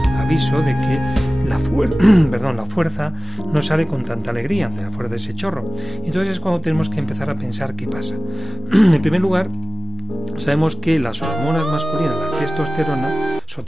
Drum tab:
HH |xxxxxx|------|------|------|
SD |---o--|------|------|------|
BD |o--o--|------|------|------|

HH |------|------|
SD |------|------|
BD |------|------|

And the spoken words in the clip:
aviso de que la, perdón, la fuerza no sale con tanta alegría, de la fuerza de ese chorro. Entonces es cuando tenemos que empezar a pensar qué pasa. en primer lugar, Sabemos que las hormonas masculinas, la testosterona, sobre